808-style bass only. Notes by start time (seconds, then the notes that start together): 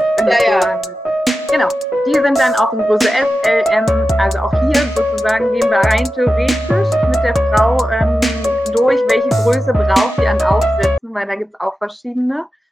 3.88 C#2
4.09 C#2
4.53 C#2
5.83 C#2
6.27 C#2
6.70 G#2
7.03 C#2
7.35 C#2
7.57 C#2
8.01 C#2
9.31 G#2
9.75 C#2
10.18 C#2
10.51 C#2
10.83 C#2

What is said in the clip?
Wenn ja, ja. So sagen Genau. Die sind dann auch in Größe S, L, M. Also auch hier sozusagen gehen wir rein theoretisch mit der Frau ähm, durch, welche Größe braucht sie an Aufsätzen, weil da gibt es auch verschiedene.